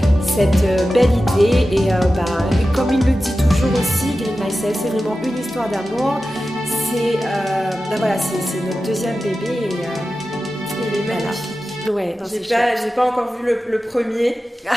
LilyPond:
<<
  \new Staff \with { instrumentName = "Clean electric guitar" } { \time 4/4 \key e \minor \tempo 4 = 121 d'16 d'16 d'16 r16 d'16 a'16 r16 d''16 fis'16 r8 d'16 d'16 r16 d'16 r16 | g'16 g'16 g'16 r16 g'16 d''16 r16 g''16 b'16 r16 g'16 d''16 d''16 g'16 g'16 r16 | r1 | r1 |
r1 | r1 | }
  \new Staff \with { instrumentName = "Violin section" } { \time 4/4 \key e \minor r1 | r2. r8 a'8~ | a'8 fis'8 e'8 d'8 e'4. g'8 | a'2.~ a'8 a'8~ |
a'8 fis'8 e'8 d'8 e'4. g'8 | a'2.~ a'8 a'8 | }
  \new Staff \with { instrumentName = "Tine electric piano" } { \time 4/4 \key e \minor <fis c' e' b'>8. <fis c' e' b'>8. <fis c' e' b'>2~ <fis c' e' b'>8 | <g d' b' fis''>8. <g d' b' fis''>8. <g d' b'>2~ <g d' b'>8 | <e g a d' fis'>8. <e g a d' fis'>8. <e g a d' fis'>2~ <e g a d' fis'>8 | <d a b fis'>8. <d a b fis'>8. <d a b fis'>2~ <d a b fis'>8 |
<d fis b c' e'>8. <d fis b c' e'>8. <d fis b c' e'>2~ <d fis b c' e'>8 | <d g b fis'>8. <d g b fis'>8. <d g b fis'>2~ <d g b fis'>8 | }
  \new Staff \with { instrumentName = "Fingered electric bass" } { \clef bass \time 4/4 \key e \minor d,16 r8 d,16 r4 a,,8 fis,16 r8. a,,16 r16 | g,,16 r8 g,,16 r4. r16 d,16 r4 | r1 | r1 |
r1 | r1 | }
  \new DrumStaff \with { instrumentName = "Drums" } \drummode { \time 4/4 <hh bd>8 hho16 hh16 <hh bd sn>8 hho16 hh16 <hh bd>8 hho16 hh16 <hh bd sn>8 hho16 hh16 | <hh bd>16 hh16 hho16 hh16 <hh bd sn>16 bd16 hho16 hh16 <hh bd>8 hho16 hh16 <hh bd sn tommh>16 tommh16 hho16 <hh toml>16 | hh8 hh16 hh16 hh8 hh16 hh16 hh8 hh16 hh16 hh8 hh16 hh16 | hh8 hh16 hh16 hh8 hh16 hh16 hh8 hh16 hh16 hh8 hh16 hh16 |
hh8 hh16 hh16 hh8 hh16 hh16 hh8 hh16 hh16 hh8 hh16 hh16 | hh8 hh16 hh16 hh8 hh16 hh16 hh16 hh16 hh16 hh16 hh8 hh16 hh16 | }
>>